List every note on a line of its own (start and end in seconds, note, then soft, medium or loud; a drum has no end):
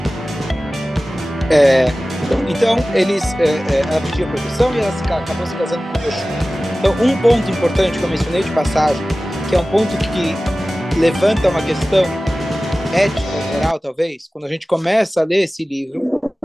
0.00 0.12 G1 medium
0.00 0.26 B3 medium
0.00 0.50 D4 medium
0.00 0.47 F#5 medium
0.04 0.49 F#3 medium
0.04 0.27 G3 medium
0.04 0.27 B3 medium
0.04 0.27 D4 medium
0.04 kick loud
0.04 snare loud
0.16 0.46 A1 medium
0.27 0.49 G3 medium
0.27 0.51 B3 medium
0.27 0.49 B3 medium
0.27 closed hi-hat medium
0.40 snare medium
0.49 0.70 D2 medium
0.49 0.71 D3 medium
0.49 0.72 G3 medium
0.49 0.71 A3 medium
0.49 0.73 C4 medium
0.49 0.72 E5 loud
0.49 kick loud
0.72 0.93 D2 medium
0.72 0.93 D3 medium
0.72 1.18 G3 medium
0.72 0.94 A3 medium
0.72 1.60 D5 medium
0.72 closed hi-hat loud
0.96 1.17 D3 medium
0.96 1.17 A3 medium
0.96 1.19 C4 medium
0.96 kick loud
0.96 snare loud
1.07 1.17 B1 medium
1.18 1.58 E2 medium
1.18 1.40 E3 medium
1.18 1.87 G3 medium
1.18 1.40 B3 medium
1.18 1.41 E4 medium
1.18 closed hi-hat medium
1.41 1.62 E3 medium
1.41 2.09 B3 medium
1.41 1.62 B3 medium
1.41 kick loud
1.63 1.93 E2 medium
1.63 1.85 E3 medium
1.63 1.85 B3 medium
1.63 2.33 E4 medium
1.63 closed hi-hat medium
1.87 2.08 E3 medium
1.87 2.31 G3 medium
1.87 2.09 B3 medium
1.87 2.09 E4 medium
1.87 kick loud
1.87 snare loud
1.97 2.27 F#2 medium
2.09 2.30 E3 medium
2.09 2.33 B3 medium
2.09 2.30 B3 medium
2.09 snare soft
2.09 closed hi-hat loud
2.22 snare medium
2.32 2.52 G2 medium
2.32 2.53 F#3 medium
2.32 2.54 G3 loud
2.32 2.54 B3 medium
2.32 2.54 D4 loud
2.32 4.12 D4 medium
2.32 4.13 A4 medium
2.32 2.53 B4 medium
2.32 4.13 B4 medium
2.32 4.13 F#5 medium
2.32 kick loud
2.54 2.74 G2 loud
2.54 2.99 F#3 medium
2.54 2.76 G3 medium
2.54 2.76 B3 medium
2.54 2.76 D5 medium
2.54 closed hi-hat medium
2.77 2.98 G3 medium
2.77 2.98 B3 medium
2.77 3.23 B3 medium
2.77 2.98 E5 medium
2.77 kick loud
2.77 snare loud
2.88 3.08 G3 medium
3.00 3.67 F#3 medium
3.00 3.21 G3 medium
3.00 3.21 B3 medium
3.00 3.21 D5 medium
3.00 closed hi-hat medium
3.21 3.44 G3 medium
3.21 3.44 B3 medium
3.21 3.90 B3 medium
3.21 4.09 F#5 medium
3.21 kick loud
3.45 3.75 G2 medium
3.45 3.66 G3 medium
3.45 3.66 B3 medium
3.45 4.14 D4 medium
3.45 closed hi-hat medium
3.68 4.14 F#3 medium
3.68 3.90 G3 medium
3.68 3.90 B3 medium
3.68 3.90 D4 medium
3.68 kick loud
3.68 snare loud
3.79 4.09 E2 medium
3.91 4.12 G3 medium
3.91 4.12 B3 medium
3.91 4.14 B3 medium
3.91 closed hi-hat medium
4.04 snare medium
4.13 4.34 D2 medium
4.13 4.35 D3 medium
4.13 4.82 D3 medium
4.13 4.35 G3 medium
4.13 4.35 A3 medium
4.13 4.35 C4 medium
4.13 4.82 D4 medium
4.13 4.82 E4 medium
4.13 4.82 C5 medium
4.13 4.82 G5 medium
4.13 4.36 A5 loud
4.13 kick loud
4.36 4.56 D2 loud
4.36 4.57 D3 medium
4.36 4.81 G3 medium
4.36 4.57 A3 medium
4.36 5.23 G5 medium
4.36 closed hi-hat medium
4.58 4.79 D3 medium
4.58 4.79 A3 medium
4.58 4.82 C4 medium
4.58 kick loud
4.58 snare loud
4.69 4.80 D3 medium
4.80 5.20 E2 loud
4.80 5.03 E3 medium
4.80 5.04 G3 medium
4.80 5.03 G3 medium
4.80 5.04 B3 medium
4.80 5.95 E4 medium
4.80 5.94 G4 medium
4.80 5.94 B5 medium
4.80 closed hi-hat medium
4.84 5.95 E3 medium
4.84 5.95 B4 medium
5.04 5.25 E3 medium
5.04 5.25 G3 medium
5.04 5.48 G3 medium
5.04 kick loud
5.27 5.46 E2 medium
5.27 5.48 E3 medium
5.27 5.48 G3 medium
5.27 5.95 B3 medium
5.27 closed hi-hat medium
5.50 5.71 E3 medium
5.50 5.71 G3 medium
5.50 5.72 B3 medium
5.72 5.92 E3 medium
5.72 5.93 G3 medium
5.72 5.94 G3 medium
5.93 6.38 G2 medium
5.93 6.24 G2 medium
5.93 6.39 D3 loud
5.93 6.17 F#3 loud
5.93 6.15 F#3 medium
5.93 6.16 B3 loud
5.93 6.15 D4 loud
5.93 6.85 E5 loud
5.93 kick loud
5.93 crash loud
5.97 7.75 F#3 medium
5.97 8.42 D5 medium
5.97 7.75 G5 medium
5.97 7.75 B5 medium
6.16 7.07 F#3 medium
6.16 6.39 F#3 medium
6.16 6.40 B3 medium
6.16 6.40 D4 medium
6.16 closed hi-hat medium
6.29 6.58 D2 medium
6.29 closed hi-hat soft
6.39 6.85 G2 loud
6.39 6.85 D3 loud
6.39 6.64 F#3 loud
6.39 6.83 B3 medium
6.39 6.63 B3 loud
6.39 6.61 D4 loud
6.39 kick loud
6.39 snare loud
6.39 closed hi-hat medium
6.53 closed hi-hat soft
6.61 6.72 F#2 medium
6.61 7.28 F#3 medium
6.61 7.29 B3 medium
6.61 7.75 D4 medium
6.61 7.30 D4 medium
6.61 closed hi-hat medium
6.74 closed hi-hat soft
6.85 7.14 F#2 medium
6.85 7.75 B3 medium
6.85 7.08 D5 medium
6.85 kick loud
6.85 closed hi-hat loud
6.97 snare soft
6.97 closed hi-hat soft
7.08 7.29 F#3 medium
7.08 7.31 F#5 loud
7.08 closed hi-hat medium
7.19 7.48 B2 medium
7.28 7.73 D3 medium
7.28 7.52 F#3 medium
7.28 7.51 F#3 medium
7.28 7.51 B3 medium
7.28 7.50 D4 medium
7.28 kick loud
7.28 snare loud
7.28 closed hi-hat loud
7.33 7.53 E5 loud
7.42 closed hi-hat soft
7.51 7.72 F#2 medium
7.51 7.74 F#3 medium
7.51 7.74 B3 medium
7.51 7.73 D4 medium
7.51 closed hi-hat medium
7.56 7.75 D5 medium
7.64 closed hi-hat soft
7.74 8.05 D2 loud
7.74 8.18 D3 loud
7.74 8.42 G3 medium
7.74 7.98 A3 medium
7.74 7.97 C4 medium
7.74 7.97 G4 loud
7.74 9.30 D5 medium
7.74 8.44 A5 medium
7.74 8.43 C6 medium
7.74 kick loud
7.74 closed hi-hat medium
7.87 closed hi-hat soft
7.97 8.19 A3 medium
7.97 8.43 C4 medium
7.97 8.19 C4 medium
7.97 8.21 G4 medium
7.97 closed hi-hat medium
8.09 8.38 B1 medium
8.19 8.41 D3 medium
8.19 8.41 A3 loud
8.19 8.42 C4 loud
8.19 8.43 D4 medium
8.19 8.42 G4 loud
8.19 kick loud
8.19 snare loud
8.19 closed hi-hat loud
8.31 closed hi-hat medium
8.42 8.52 E2 loud
8.42 9.09 E3 medium
8.42 8.88 G3 medium
8.42 9.10 B3 medium
8.42 9.10 E4 medium
8.42 9.12 G4 medium
8.42 9.55 B4 medium
8.42 9.55 E5 medium
8.42 9.55 B5 medium
8.42 closed hi-hat medium
8.65 8.95 D2 loud
8.65 9.56 E4 medium
8.65 kick loud
8.65 closed hi-hat loud
8.87 9.32 G3 medium
8.87 closed hi-hat medium
8.99 9.29 G2 medium
9.10 9.54 E3 medium
9.10 9.56 B3 medium
9.10 9.33 B3 medium
9.10 9.32 E4 medium
9.10 9.32 G4 medium
9.10 kick loud
9.10 snare loud
9.10 closed hi-hat loud
9.32 9.53 D2 medium
9.32 10.26 G3 medium
9.32 9.55 B3 medium
9.32 9.55 E4 medium
9.32 9.57 G4 medium
9.32 closed hi-hat medium
9.44 closed hi-hat soft
9.55 9.85 G2 medium
9.55 10.00 G3 loud
9.55 9.79 B3 loud
9.55 9.78 D4 loud
9.55 9.76 F#4 loud
9.55 12.03 D5 medium
9.55 10.44 E5 medium
9.55 11.36 F#5 medium
9.55 11.35 B5 medium
9.55 kick loud
9.55 closed hi-hat loud
9.77 10.90 B3 medium
9.77 10.00 B3 medium
9.77 10.01 D4 medium
9.77 10.02 F#4 medium
9.77 closed hi-hat medium
9.89 10.19 D2 medium
9.89 closed hi-hat soft
10.00 10.91 G3 loud
10.00 10.25 B3 medium
10.00 10.44 D4 medium
10.00 10.23 D4 loud
10.00 10.23 F#4 loud
10.00 kick loud
10.00 snare loud
10.00 closed hi-hat medium
10.12 closed hi-hat soft
10.23 10.33 F#2 loud
10.23 10.92 B3 medium
10.23 10.92 D4 medium
10.23 11.37 F#4 medium
10.23 10.92 F#4 medium
10.23 closed hi-hat medium
10.35 closed hi-hat soft
10.45 10.76 F#2 medium
10.45 11.36 D4 medium
10.45 10.68 D5 medium
10.45 kick loud
10.45 closed hi-hat medium
10.57 snare soft
10.57 closed hi-hat soft
10.69 11.11 F#5 medium
10.69 closed hi-hat medium
10.80 11.10 B2 medium
10.91 11.35 G3 medium
10.91 11.37 B3 medium
10.91 11.15 B3 medium
10.91 11.14 D4 medium
10.91 11.12 F#4 medium
10.91 kick loud
10.91 snare loud
10.91 closed hi-hat medium
11.03 closed hi-hat soft
11.13 11.34 F#2 medium
11.13 11.36 F#3 medium
11.13 11.36 B3 medium
11.13 11.36 D4 medium
11.13 11.35 F#4 medium
11.13 11.36 G5 medium
11.13 closed hi-hat medium
11.25 closed hi-hat soft
11.35 11.66 D2 medium
11.35 11.80 D3 medium
11.35 12.03 G3 medium
11.35 11.60 A3 loud
11.35 11.59 C4 medium
11.35 11.58 G4 loud
11.35 11.59 A5 loud
11.35 12.05 A5 medium
11.35 12.05 C6 medium
11.35 kick loud
11.35 closed hi-hat medium
11.48 closed hi-hat soft
11.59 11.81 A3 medium
11.59 12.05 C4 medium
11.59 11.81 C4 medium
11.59 11.82 G4 medium
11.59 12.01 G5 loud
11.59 closed hi-hat medium
11.70 12.00 D#2 medium
11.70 snare soft
11.81 12.03 D3 loud
11.81 12.03 A3 loud
11.81 12.03 C4 loud
11.81 12.04 D4 medium
11.81 12.04 G4 loud
11.81 kick loud
11.81 snare loud
11.81 closed hi-hat loud
11.93 closed hi-hat soft
12.03 12.14 E2 medium
12.03 12.71 E3 medium
12.03 12.49 G3 medium
12.03 12.72 B3 medium
12.03 13.17 E4 medium
12.03 12.73 E4 medium
12.03 12.74 G4 medium
12.03 13.17 B4 medium
12.03 12.24 E5 loud
12.03 13.17 G5 medium
12.03 13.71 B5 medium
12.03 closed hi-hat medium
12.25 12.57 D2 medium
12.25 13.17 E4 medium
12.25 12.90 E5 medium
12.25 kick loud
12.25 snare medium
12.39 snare medium
12.49 12.94 G3 medium
12.49 snare medium
12.61 12.91 G2 medium
12.61 snare medium
12.72 13.16 E3 medium
12.72 13.18 B3 medium
12.72 12.95 B3 medium
12.72 12.94 E4 medium
12.72 12.94 G4 medium
12.72 kick loud
12.72 snare medium
12.85 snare medium
12.94 13.14 D2 medium
12.94 13.71 G3 medium
12.94 13.16 B3 medium
12.94 13.17 E4 medium
12.94 13.19 G4 medium
12.94 snare medium
13.07 snare medium
13.17 13.47 G2 loud
13.17 13.62 G3 medium
13.17 13.40 B3 loud
13.17 13.39 D4 loud
13.17 13.38 F#4 loud
13.17 13.71 D5 medium
13.17 13.71 E5 medium
13.17 13.71 F#5 medium
13.17 kick loud
13.17 crash loud
13.39 13.71 B3 medium
13.39 13.61 B3 medium
13.39 13.62 D4 medium
13.39 13.63 F#4 medium
13.39 closed hi-hat medium
13.52 13.71 D2 medium
13.52 closed hi-hat soft
13.62 13.71 G3 medium
13.62 13.71 B3 loud
13.62 13.71 D4 medium
13.62 13.71 D4 loud
13.62 13.71 F#4 loud
13.62 kick loud
13.62 snare loud
13.62 closed hi-hat loud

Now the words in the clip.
É, então, eles, é, é, ela pediu proteção e ela se, acabou se casando com Yoshua. Então, um ponto importante que eu mencionei de passagem, que é um ponto que levanta uma questão ética e moral, talvez, quando a gente começa a ler esse livro,